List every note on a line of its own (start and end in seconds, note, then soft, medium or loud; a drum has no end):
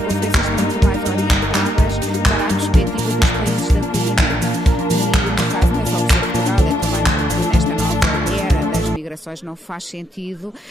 0.00 2.70 G3 medium
0.00 0.31 A#3 medium
0.00 6.54 A#3 medium
0.00 0.31 D#4 medium
0.00 2.71 D#4 medium
0.00 0.31 G4 medium
0.00 0.31 A#4 loud
0.10 0.32 G2 medium
0.10 0.18 G3 medium
0.10 closed hi-hat medium
0.10 cabasa medium
0.22 0.34 G4 medium
0.22 closed hi-hat medium
0.22 cabasa medium
0.34 0.56 G1 loud
0.34 0.39 G3 medium
0.34 0.79 A#3 medium
0.34 0.79 D#4 medium
0.34 0.79 G4 medium
0.34 0.79 A#4 medium
0.34 kick loud
0.34 clap loud
0.34 closed hi-hat medium
0.34 cabasa soft
0.46 0.58 A#4 medium
0.46 closed hi-hat medium
0.58 0.69 G2 medium
0.58 0.66 G3 loud
0.58 closed hi-hat medium
0.58 cabasa medium
0.70 0.82 D#4 medium
0.70 closed hi-hat medium
0.70 cabasa medium
0.82 0.93 G1 loud
0.82 0.90 G3 loud
0.82 1.51 A#3 loud
0.82 1.51 D#4 medium
0.82 1.51 G4 medium
0.82 1.51 A#4 loud
0.82 kick loud
0.82 closed hi-hat medium
0.82 cabasa soft
0.94 0.99 D#4 medium
0.94 closed hi-hat medium
1.06 1.28 G2 medium
1.06 1.14 G3 medium
1.06 closed hi-hat medium
1.06 cabasa medium
1.18 1.30 G4 medium
1.18 closed hi-hat medium
1.18 cabasa medium
1.30 1.51 G1 medium
1.30 1.35 G3 medium
1.30 kick loud
1.30 clap loud
1.30 closed hi-hat medium
1.30 cabasa medium
1.42 1.54 A#4 medium
1.42 closed hi-hat medium
1.54 1.65 G2 loud
1.54 1.62 G3 loud
1.54 2.23 A#3 medium
1.54 2.23 D#4 medium
1.54 2.23 G4 medium
1.54 2.23 A#4 loud
1.54 clap medium
1.54 closed hi-hat medium
1.54 cabasa medium
1.65 1.78 D#4 medium
1.65 closed hi-hat soft
1.65 cabasa soft
1.78 2.00 G1 medium
1.78 1.86 G3 loud
1.78 kick loud
1.78 closed hi-hat medium
1.78 cabasa soft
1.89 1.95 D#4 medium
1.89 closed hi-hat medium
2.02 2.24 G2 medium
2.02 2.10 G3 medium
2.02 closed hi-hat medium
2.02 cabasa medium
2.14 2.26 G4 medium
2.14 closed hi-hat medium
2.14 cabasa medium
2.26 2.37 G1 medium
2.26 2.31 G3 medium
2.26 2.71 A#3 medium
2.26 2.71 D#4 medium
2.26 2.71 G4 medium
2.26 2.71 A#4 loud
2.26 kick loud
2.26 clap loud
2.26 closed hi-hat medium
2.26 cabasa soft
2.38 2.50 A#4 medium
2.38 closed hi-hat medium
2.50 2.72 G2 medium
2.50 2.58 G3 medium
2.50 closed hi-hat loud
2.50 cabasa medium
2.62 2.74 D#4 medium
2.62 closed hi-hat medium
2.62 cabasa medium
2.74 2.85 A#1 loud
2.74 8.96 F3 medium
2.74 2.82 F3 loud
2.74 3.43 A#3 loud
2.74 8.96 D4 medium
2.74 3.43 D4 medium
2.74 3.43 F4 medium
2.74 3.43 A#4 loud
2.74 kick loud
2.74 closed hi-hat medium
2.74 cabasa medium
2.86 2.91 D4 medium
2.86 closed hi-hat medium
2.98 3.20 A#2 medium
2.98 3.06 F3 medium
2.98 open hi-hat loud
2.98 cabasa medium
3.10 3.22 F4 medium
3.10 closed hi-hat medium
3.10 cabasa medium
3.22 3.44 A#1 medium
3.22 3.27 F3 medium
3.22 kick loud
3.22 clap loud
3.22 closed hi-hat medium
3.22 cabasa soft
3.34 3.46 A#4 medium
3.34 closed hi-hat medium
3.46 3.57 A#2 medium
3.46 3.54 F3 loud
3.46 4.15 A#3 medium
3.46 4.15 D4 medium
3.46 4.15 F4 medium
3.46 4.15 A#4 loud
3.46 open hi-hat loud
3.46 cabasa medium
3.58 3.70 D4 medium
3.58 closed hi-hat soft
3.58 cabasa medium
3.70 3.81 A#1 medium
3.70 3.78 F3 loud
3.70 kick loud
3.70 closed hi-hat medium
3.70 cabasa soft
3.82 3.87 D4 medium
3.82 closed hi-hat medium
3.94 4.16 A#2 medium
3.94 4.02 F3 medium
3.94 open hi-hat loud
3.94 cabasa medium
4.06 4.18 F4 medium
4.06 closed hi-hat medium
4.06 cabasa medium
4.18 4.40 A#1 medium
4.18 4.23 F3 medium
4.18 4.63 A#3 medium
4.18 4.63 D4 medium
4.18 4.63 F4 medium
4.18 4.63 A#4 loud
4.18 kick loud
4.18 clap loud
4.18 closed hi-hat medium
4.18 cabasa soft
4.30 4.42 A#4 medium
4.30 closed hi-hat soft
4.42 4.53 A#2 medium
4.42 4.50 F3 loud
4.42 open hi-hat medium
4.42 cabasa medium
4.54 4.66 D4 medium
4.54 closed hi-hat soft
4.54 cabasa medium
4.66 4.77 A#1 loud
4.66 4.74 F3 loud
4.66 5.35 A#3 loud
4.66 5.35 D4 medium
4.66 5.35 F4 medium
4.66 5.35 A#4 loud
4.66 kick loud
4.66 closed hi-hat medium
4.66 cabasa soft
4.78 4.83 D4 medium
4.78 closed hi-hat medium
4.90 5.12 A#2 loud
4.90 4.98 F3 medium
4.90 open hi-hat loud
4.90 cabasa medium
5.02 5.14 F4 medium
5.02 closed hi-hat medium
5.02 cabasa medium
5.14 5.35 A#1 medium
5.14 5.19 F3 medium
5.14 kick loud
5.14 clap loud
5.14 closed hi-hat medium
5.14 cabasa medium
5.26 5.38 A#4 medium
5.26 closed hi-hat soft
5.38 5.49 A#2 loud
5.38 5.46 F3 loud
5.38 6.07 A#3 medium
5.38 6.07 D4 medium
5.38 6.07 F4 medium
5.38 6.07 A#4 loud
5.38 clap medium
5.38 open hi-hat medium
5.38 cabasa medium
5.50 5.62 D4 medium
5.50 closed hi-hat soft
5.50 cabasa medium
5.62 5.83 A#1 loud
5.62 5.70 F3 loud
5.62 kick loud
5.62 closed hi-hat medium
5.62 cabasa soft
5.74 5.79 D4 medium
5.74 closed hi-hat medium
5.86 6.08 A#2 medium
5.86 5.94 F3 medium
5.86 open hi-hat loud
5.86 cabasa medium
5.98 6.10 F4 medium
5.98 closed hi-hat medium
5.98 cabasa medium
6.10 6.21 A#1 medium
6.10 6.15 F3 medium
6.10 6.55 A#3 medium
6.10 6.55 D4 medium
6.10 6.55 F4 medium
6.10 6.55 A#4 medium
6.10 kick loud
6.10 clap loud
6.10 closed hi-hat medium
6.10 cabasa medium
6.22 6.34 A#4 medium
6.22 closed hi-hat medium
6.34 6.56 A#2 medium
6.34 6.42 F3 loud
6.34 open hi-hat loud
6.34 cabasa medium
6.46 6.57 D4 medium
6.46 closed hi-hat medium
6.46 cabasa medium
6.58 6.69 D2 loud
6.58 6.66 F3 loud
6.58 8.96 A3 medium
6.58 7.27 A3 loud
6.58 7.27 D4 medium
6.58 7.27 F4 medium
6.58 7.27 A4 loud
6.58 kick loud
6.58 closed hi-hat medium
6.58 cabasa soft
6.70 6.75 D4 medium
6.70 closed hi-hat medium
6.82 7.04 A1 loud
6.82 6.90 F3 medium
6.82 open hi-hat loud
6.82 cabasa medium
6.94 7.06 F4 medium
6.94 closed hi-hat medium
6.94 cabasa medium
7.06 7.28 D2 medium
7.06 7.11 F3 medium
7.06 kick loud
7.06 clap loud
7.06 closed hi-hat medium
7.06 cabasa soft
7.18 7.30 A4 medium
7.18 closed hi-hat medium
7.30 7.41 A1 loud
7.30 7.38 F3 medium
7.30 7.99 A3 medium
7.30 7.99 D4 medium
7.30 7.99 F4 medium
7.30 7.99 A4 loud
7.30 open hi-hat medium
7.30 cabasa medium
7.42 7.54 D4 medium
7.42 closed hi-hat medium
7.42 cabasa medium
7.53 7.65 D2 loud
7.53 7.62 F3 loud
7.53 kick loud
7.53 closed hi-hat medium
7.53 cabasa soft
7.66 7.71 D4 medium
7.66 closed hi-hat soft
7.78 8.00 A1 medium
7.78 7.86 F3 medium
7.78 open hi-hat loud
7.78 cabasa medium
7.90 8.02 F4 medium
7.90 closed hi-hat medium
7.90 cabasa soft
8.01 8.24 D2 medium
8.01 8.07 F3 medium
8.01 8.47 A3 medium
8.01 8.47 D4 medium
8.01 8.47 F4 medium
8.01 8.47 A4 loud
8.01 kick loud
8.01 clap loud
8.01 closed hi-hat medium
8.01 cabasa medium
8.14 8.26 A4 medium
8.14 closed hi-hat medium
8.26 8.37 A1 medium
8.26 8.34 F3 loud
8.26 open hi-hat medium
8.26 cabasa medium
8.38 8.50 D4 medium
8.38 closed hi-hat medium
8.38 cabasa medium
8.50 8.61 D2 loud
8.50 8.58 F3 loud
8.50 8.96 A3 loud
8.50 8.96 D4 medium
8.50 8.96 F4 medium
8.50 8.96 A4 loud
8.50 kick loud
8.50 closed hi-hat medium
8.50 cabasa soft
8.62 8.67 D4 medium
8.62 closed hi-hat medium
8.74 8.96 A1 loud
8.74 8.82 F3 medium
8.74 open hi-hat medium
8.74 cabasa medium
8.86 8.96 F4 medium
8.86 closed hi-hat medium
8.86 cabasa soft